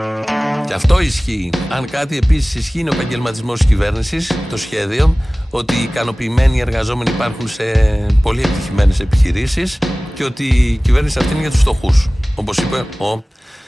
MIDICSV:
0, 0, Header, 1, 2, 480
1, 0, Start_track
1, 0, Tempo, 690449
1, 587, Time_signature, 4, 2, 24, 8
1, 9172, End_track
2, 0, Start_track
2, 0, Title_t, "Drums"
2, 586, Note_on_c, 9, 42, 74
2, 587, Note_on_c, 9, 36, 103
2, 655, Note_off_c, 9, 42, 0
2, 656, Note_off_c, 9, 36, 0
2, 827, Note_on_c, 9, 42, 59
2, 896, Note_off_c, 9, 42, 0
2, 1065, Note_on_c, 9, 42, 72
2, 1065, Note_on_c, 9, 54, 93
2, 1068, Note_on_c, 9, 38, 89
2, 1134, Note_off_c, 9, 42, 0
2, 1134, Note_off_c, 9, 54, 0
2, 1138, Note_off_c, 9, 38, 0
2, 1309, Note_on_c, 9, 42, 58
2, 1378, Note_off_c, 9, 42, 0
2, 1548, Note_on_c, 9, 36, 76
2, 1549, Note_on_c, 9, 42, 81
2, 1618, Note_off_c, 9, 36, 0
2, 1618, Note_off_c, 9, 42, 0
2, 1789, Note_on_c, 9, 42, 58
2, 1858, Note_off_c, 9, 42, 0
2, 2026, Note_on_c, 9, 42, 75
2, 2026, Note_on_c, 9, 54, 95
2, 2030, Note_on_c, 9, 38, 97
2, 2096, Note_off_c, 9, 42, 0
2, 2096, Note_off_c, 9, 54, 0
2, 2099, Note_off_c, 9, 38, 0
2, 2271, Note_on_c, 9, 42, 64
2, 2341, Note_off_c, 9, 42, 0
2, 2510, Note_on_c, 9, 36, 112
2, 2510, Note_on_c, 9, 42, 71
2, 2579, Note_off_c, 9, 36, 0
2, 2579, Note_off_c, 9, 42, 0
2, 2750, Note_on_c, 9, 42, 54
2, 2819, Note_off_c, 9, 42, 0
2, 2989, Note_on_c, 9, 42, 69
2, 2989, Note_on_c, 9, 54, 99
2, 2993, Note_on_c, 9, 38, 92
2, 3059, Note_off_c, 9, 42, 0
2, 3059, Note_off_c, 9, 54, 0
2, 3062, Note_off_c, 9, 38, 0
2, 3234, Note_on_c, 9, 42, 48
2, 3303, Note_off_c, 9, 42, 0
2, 3472, Note_on_c, 9, 36, 78
2, 3474, Note_on_c, 9, 42, 74
2, 3542, Note_off_c, 9, 36, 0
2, 3544, Note_off_c, 9, 42, 0
2, 3712, Note_on_c, 9, 42, 53
2, 3782, Note_off_c, 9, 42, 0
2, 3953, Note_on_c, 9, 42, 71
2, 3953, Note_on_c, 9, 54, 105
2, 3957, Note_on_c, 9, 38, 101
2, 4023, Note_off_c, 9, 42, 0
2, 4023, Note_off_c, 9, 54, 0
2, 4026, Note_off_c, 9, 38, 0
2, 4193, Note_on_c, 9, 42, 56
2, 4263, Note_off_c, 9, 42, 0
2, 4432, Note_on_c, 9, 36, 109
2, 4433, Note_on_c, 9, 42, 84
2, 4502, Note_off_c, 9, 36, 0
2, 4502, Note_off_c, 9, 42, 0
2, 4673, Note_on_c, 9, 42, 61
2, 4743, Note_off_c, 9, 42, 0
2, 4912, Note_on_c, 9, 42, 76
2, 4912, Note_on_c, 9, 54, 99
2, 4915, Note_on_c, 9, 38, 104
2, 4981, Note_off_c, 9, 42, 0
2, 4981, Note_off_c, 9, 54, 0
2, 4985, Note_off_c, 9, 38, 0
2, 5149, Note_on_c, 9, 42, 56
2, 5218, Note_off_c, 9, 42, 0
2, 5387, Note_on_c, 9, 42, 92
2, 5390, Note_on_c, 9, 36, 80
2, 5457, Note_off_c, 9, 42, 0
2, 5460, Note_off_c, 9, 36, 0
2, 5628, Note_on_c, 9, 42, 60
2, 5630, Note_on_c, 9, 36, 73
2, 5698, Note_off_c, 9, 42, 0
2, 5699, Note_off_c, 9, 36, 0
2, 5868, Note_on_c, 9, 42, 83
2, 5868, Note_on_c, 9, 54, 107
2, 5871, Note_on_c, 9, 38, 112
2, 5937, Note_off_c, 9, 42, 0
2, 5937, Note_off_c, 9, 54, 0
2, 5941, Note_off_c, 9, 38, 0
2, 6108, Note_on_c, 9, 42, 61
2, 6109, Note_on_c, 9, 36, 83
2, 6178, Note_off_c, 9, 42, 0
2, 6179, Note_off_c, 9, 36, 0
2, 6348, Note_on_c, 9, 36, 117
2, 6348, Note_on_c, 9, 42, 86
2, 6417, Note_off_c, 9, 36, 0
2, 6417, Note_off_c, 9, 42, 0
2, 6587, Note_on_c, 9, 42, 62
2, 6656, Note_off_c, 9, 42, 0
2, 6827, Note_on_c, 9, 42, 81
2, 6827, Note_on_c, 9, 54, 103
2, 6830, Note_on_c, 9, 38, 99
2, 6896, Note_off_c, 9, 42, 0
2, 6896, Note_off_c, 9, 54, 0
2, 6900, Note_off_c, 9, 38, 0
2, 7069, Note_on_c, 9, 42, 51
2, 7139, Note_off_c, 9, 42, 0
2, 7307, Note_on_c, 9, 36, 83
2, 7309, Note_on_c, 9, 42, 79
2, 7377, Note_off_c, 9, 36, 0
2, 7378, Note_off_c, 9, 42, 0
2, 7547, Note_on_c, 9, 36, 74
2, 7547, Note_on_c, 9, 42, 60
2, 7616, Note_off_c, 9, 36, 0
2, 7616, Note_off_c, 9, 42, 0
2, 7787, Note_on_c, 9, 42, 73
2, 7787, Note_on_c, 9, 54, 103
2, 7791, Note_on_c, 9, 38, 104
2, 7857, Note_off_c, 9, 42, 0
2, 7857, Note_off_c, 9, 54, 0
2, 7860, Note_off_c, 9, 38, 0
2, 8025, Note_on_c, 9, 42, 59
2, 8026, Note_on_c, 9, 36, 78
2, 8094, Note_off_c, 9, 42, 0
2, 8095, Note_off_c, 9, 36, 0
2, 8266, Note_on_c, 9, 36, 111
2, 8266, Note_on_c, 9, 42, 83
2, 8335, Note_off_c, 9, 36, 0
2, 8336, Note_off_c, 9, 42, 0
2, 8506, Note_on_c, 9, 42, 67
2, 8575, Note_off_c, 9, 42, 0
2, 8744, Note_on_c, 9, 42, 82
2, 8744, Note_on_c, 9, 54, 103
2, 8747, Note_on_c, 9, 38, 105
2, 8813, Note_off_c, 9, 42, 0
2, 8813, Note_off_c, 9, 54, 0
2, 8817, Note_off_c, 9, 38, 0
2, 8985, Note_on_c, 9, 42, 56
2, 9055, Note_off_c, 9, 42, 0
2, 9172, End_track
0, 0, End_of_file